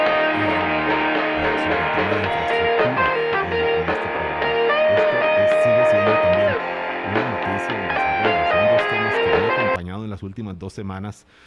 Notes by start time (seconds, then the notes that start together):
Already playing: A#3 D#4 D#5
0.06 D#1 D#2 A#2 D#3 G3 A#3 D#4, kick, snare
0.32 D#1, high tom
0.46 D#3 G3 A#3 D#4, snare
0.60 D#1 D#2 A#2 D#3, kick
0.74 muted clean electric guitar stroke
0.86 D#1 D#2 A#2 D#3 G3 A#3 D#4, snare
1.01 kick
1.14 D#1 D#2 A#2 D#3, kick, snare
1.41 D#1 D#3 G3 A#3 D#4, snare
1.55 muted clean electric guitar stroke, mid tom
1.69 D#1 D#2 A#2 D#3, snare
1.82 D#3 G3 A#3 D#4
1.96 D#1 D#2 A#2 D#3, snare
2.10 muted clean electric guitar stroke, snare
2.23 D#1 D#2 A#2 D#3 G3 A#3 D#4, kick, crash
2.50 D#1 D#2 A#2 D#3 A#4
2.64 D#3 G3 A#3 D#4
2.77 D#1 D#2 A#2 D#3 G3 A#3 D#4 D#5, snare, open hi-hat
2.97 C5
3.05 D#1 D#2 A#2 D#3 G3 A#3 D#4, kick
3.15 A#4
3.19 muted clean electric guitar stroke
3.33 D#1 D#2 A#2 D#3 G4, kick, open hi-hat
3.52 A#4
3.59 D#1 D#2 A#2 D#3 G3 A#3 D#4
3.74 muted clean electric guitar stroke
3.87 D#1 D#2 A#2 D#3 G3 A#3 D#4, snare, open hi-hat
4.14 C2 D#2 A#2 D#3 G3 A#3 D#4
4.29 D#3 G3 A#3 D#4
4.42 D#1 D#2 A#2 D#3 G3 A#3 D#4 A#4, kick, open hi-hat
4.69 D#2 A#2 D#3 D#5
4.83 D#3 G3 A#3 D#4
4.96 D#1 D#2 A#2 D#3 G3 A#3 D#4, snare, open hi-hat
5.22 D#1 D#2 A#2 D#3 G3 A#3 D#4 D#5, kick
5.38 muted clean electric guitar stroke
5.51 D#1 D#2 A#2 D#3, kick, open hi-hat
5.78 D#1 D#2 A#2 D#3 G3 A#3 D#4
5.92 muted clean electric guitar stroke
6.05 E1 D#2 A#2 D#3 G3 A#3 D#4, snare, open hi-hat
6.33 F1 F2 C3 F3 G#3 C4 F4, kick
6.47 F3 G#3 C4 F4, snare
6.60 F1 F2 C3 F3 G#3 C4 F4, open hi-hat
6.87 F1 F2 C3 F3
7.01 F3 G#3 C4 F4
7.14 F1 F2 C3 F3 G#3 C4 F4, snare, open hi-hat
7.42 F1 F2 C3 F3 G#3 C4 F4, kick
7.56 muted clean electric guitar stroke
7.69 F1 F2 C3 F3, kick, open hi-hat
7.90 G#5
7.96 F1 F2 C3 F3 G#3 C4 F4 G5
8.11 muted clean electric guitar stroke
8.23 F1 F2 C3 F3 G#3 C4 F4 F5, snare, open hi-hat
8.50 D#1 F2 C3 F3 G#3 C4 F4 D#5
8.64 F3 G#3 C4 F4
8.78 F1 F2 C3 F3 G#3 C4 F4 G#4, kick, open hi-hat
9.06 F2 C3 F3
9.13 A#4
9.19 F3 G#3 C4 F4
9.32 F1 F2 C3 F3 G#3 C4 F4, snare, open hi-hat
9.50 C5
9.60 F1 F2 C3 F3 G#3 C4 F4, kick